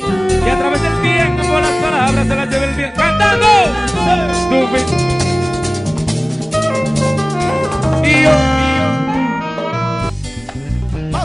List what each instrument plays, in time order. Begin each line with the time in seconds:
Already playing: tenor saxophone G4
0.08 fingered electric bass G2, tonewheel organ B3 F5 A5, tenor saxophone F#4
0.41 tenor saxophone F4
0.73 tenor saxophone G4
1.04 fingered electric bass B2, tenor saxophone F4
1.38 tenor saxophone F4
2.00 fingered electric bass A2
2.97 fingered electric bass G2, tenor saxophone D#5
3.32 tenor saxophone A#4
3.64 tenor saxophone G4
3.93 fingered electric bass F2, tonewheel organ A3 D#4 G4, tenor saxophone F4
4.28 tenor saxophone F4
4.60 tenor saxophone G4
4.90 fingered electric bass C2, tenor saxophone F4
5.25 tenor saxophone F4
5.86 fingered electric bass D#2
6.54 tenor saxophone D#5
6.70 tenor saxophone C5
6.82 fingered electric bass D2
7.01 tenor saxophone C5
7.18 tenor saxophone G4
7.34 tenor saxophone F4
7.50 tenor saxophone C5
7.66 tenor saxophone G4
7.78 fingered electric bass C2, tonewheel organ E3 A#3 D5
7.83 tenor saxophone D#4
8.14 tenor saxophone C4
8.76 fingered electric bass A1
9.08 harmonica A#4
9.40 harmonica D#4
9.72 fingered electric bass A#1, harmonica E4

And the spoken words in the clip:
Y a través del tiempo las palabras se las lleva el viento. ¡Cantando! Fuiste- Y yo, y yo. Más